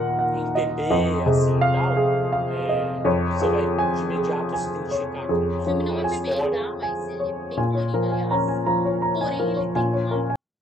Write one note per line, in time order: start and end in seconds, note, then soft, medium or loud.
0.00 0.86 D#2 medium
0.00 0.93 A#2 soft
0.00 0.92 A#4 medium
0.00 0.55 D#5 medium
0.00 0.19 F#5 medium
0.19 0.76 F#5 medium
0.55 0.89 D#5 medium
0.90 3.01 F2 medium
0.90 1.47 D#5 medium
1.26 1.83 C3 soft
1.26 1.83 G#4 medium
1.61 2.19 F5 medium
1.97 2.54 G#4 medium
2.32 2.90 F5 medium
2.69 3.05 D#5 medium
3.05 5.25 F2 medium
3.05 3.64 C#5 medium
3.41 4.01 F3 soft
3.41 4.01 G#4 medium
3.79 4.38 G#5 medium
4.16 4.76 G#4 soft
4.53 5.14 G#5 medium
4.91 5.52 C#5 soft
5.29 7.53 F2 medium
5.29 5.90 G#4 soft
5.67 6.28 F3 soft
5.67 6.28 C#5 soft
6.04 6.66 G#5 soft
6.43 7.04 G#4 soft
6.83 7.43 G#5 soft
7.20 7.58 C#5 soft
7.57 9.72 A#2 medium
7.57 7.87 G#5 soft
7.75 8.05 C#5 soft
7.94 8.53 F3 soft
7.94 8.24 A#4 soft
8.11 8.41 G#5 soft
8.31 8.89 C#4 soft
8.31 8.49 A#5 medium
8.48 8.78 G#5 soft
8.66 9.25 F3 soft
8.66 8.96 A#5 soft
8.85 9.15 C#5 soft
9.02 9.32 A#5 soft
9.21 9.50 G#5 soft
9.39 9.98 F3 soft
9.39 9.69 A#4 soft
9.57 9.86 C#5 soft
9.75 10.36 A#2 soft
9.75 10.05 G#5 soft
9.93 10.23 C#5 soft
10.11 10.36 C#4 soft
10.11 10.36 A#4 soft
10.30 10.36 G#5 soft